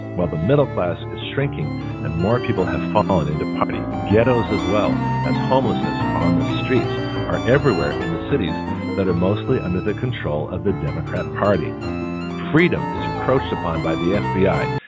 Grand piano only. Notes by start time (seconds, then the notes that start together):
Already playing: A2
0.01 E4 G4
0.21 D2
0.41 A2
0.60 A#2
0.82 A2
1.01 F4
1.21 D4
1.41 D2
1.61 A2
1.80 A#2
2.01 A2
2.20 F4
2.39 D4
2.58 F2
2.77 F3
2.96 G3
3.16 F3
3.34 F4
3.54 D4
3.72 A1
3.93 E2
4.11 F2
4.30 E2
4.49 E4
4.69 C4
4.88 C2
5.06 C3
5.26 D3
5.43 C3
5.63 E4
5.82 C4
6.00 A#1
6.20 A#2
6.40 C3
6.58 A#2
6.77 G4
6.97 D4
7.16 A1
7.35 E2
7.52 F2
7.73 E2
7.92 E4
8.10 C#4
8.29 F2
8.48 F4 D5
8.68 G2
8.87 E4 A#4
9.09 A2
9.29 G4 A4
9.47 D2
9.69 A2
9.89 A#2
10.07 A2
10.26 F4
10.47 D4
10.68 D2
10.86 A2
11.06 A#2
11.25 A2
11.45 F4
11.65 D4
11.83 F2
12.02 F3
12.23 G3
12.42 F3
12.61 F4
12.80 D4
12.98 A1
13.18 E2
13.37 F2
13.57 E2
13.75 E4
13.94 C4
14.13 C2
14.34 C3
14.52 D3
14.71 C3